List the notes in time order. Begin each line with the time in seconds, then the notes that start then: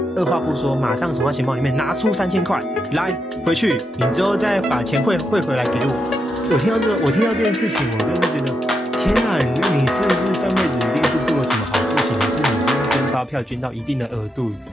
Already playing: B3 D#4 F#4 A#4 C#5 D#5
0.26 B3 E4 F#4 G#4 B4 D#5, maracas
0.42 maracas
0.50 maracas
0.58 G#4
0.66 maracas
0.73 maracas
0.89 B4
0.97 maracas
1.06 F#5
1.12 maracas
1.20 G#4, maracas
1.44 maracas
1.59 maracas
1.67 maracas
1.83 maracas
1.91 maracas
2.06 B4, maracas
2.14 maracas
2.30 maracas
2.37 G#4, maracas
2.53 maracas
2.61 maracas
2.76 G#4
2.84 maracas
3.00 maracas
3.08 F#4, maracas
3.31 maracas
3.46 B4, maracas
3.55 maracas
3.70 B4, maracas
3.79 maracas
3.94 maracas
4.01 B3 E4 G#4 A4 C#5 E5, riser, maracas
4.17 maracas
4.25 maracas
4.31 A3
4.40 C#5, maracas
4.47 maracas
4.61 E5 G#5
4.72 maracas
4.87 maracas
4.95 E5, maracas
5.19 maracas
5.34 maracas
5.42 maracas
5.58 maracas
5.65 B3 D#4 F#4 A#4 C#5, maracas
5.81 A#4 D#5, maracas
5.89 maracas
6.05 maracas
6.12 C#5, maracas
6.28 maracas
6.36 maracas
6.51 B4, maracas
6.59 D#5, maracas
6.75 maracas
6.82 A#4, maracas
6.97 maracas
7.06 maracas
7.21 C#5, maracas
7.31 maracas
7.45 D#5, maracas
7.54 maracas
7.68 maracas
7.76 E4, clap, riser, maracas
7.92 closed hi-hat, maracas
7.96 B3 E4 F#4 G#4 D#5 F#5, cross-stick, open hi-hat, maracas
8.16 closed hi-hat, maracas
8.23 cross-stick, clap, maracas
8.39 closed hi-hat
8.47 open hi-hat, maracas
8.62 closed hi-hat, maracas
8.70 clap, maracas
8.86 closed hi-hat
8.93 B3 E4 F#4 G#4 D#5, open hi-hat, maracas
9.09 closed hi-hat, maracas
9.17 cross-stick, clap, maracas
9.32 maracas
9.40 cross-stick, open hi-hat, maracas
9.56 closed hi-hat, maracas
9.64 clap, maracas
9.79 closed hi-hat, maracas
9.87 B3 E4 F#4 G#4 D#5, cross-stick, open hi-hat, maracas
10.03 closed hi-hat, maracas
10.10 cross-stick, clap, maracas
10.26 closed hi-hat
10.34 open hi-hat, maracas
10.50 closed hi-hat, maracas
10.57 clap, maracas
10.73 closed hi-hat
10.81 B3 E4 F#4 G#4 D#5, open hi-hat, maracas
10.97 closed hi-hat, maracas
11.04 cross-stick, clap, maracas
11.20 maracas
11.28 cross-stick, open hi-hat, maracas
11.43 closed hi-hat, maracas
11.51 B3, clap, maracas
11.67 A3, closed hi-hat, maracas
11.74 B3 E4 G#4 A4 C#5, clap, open hi-hat, maracas
11.90 closed hi-hat, maracas
11.96 C#5 G#5, clap, maracas
12.14 closed hi-hat
12.21 clap, open hi-hat, maracas
12.38 closed hi-hat, maracas
12.45 clap, maracas
12.61 closed hi-hat
12.68 B3 E4 G#4 A4 C#5, clap, open hi-hat, maracas
12.84 closed hi-hat, maracas
12.92 clap, maracas
13.08 maracas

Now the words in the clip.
二话不说，马上从他钱包里面拿出三千块来，回去，你之后再把钱汇汇回来给我。我听到这，我听到这件事情，我真是觉得，天呐，那你是是上辈子一定是做了什么好事情，还是你是捐发票捐到一定的额度，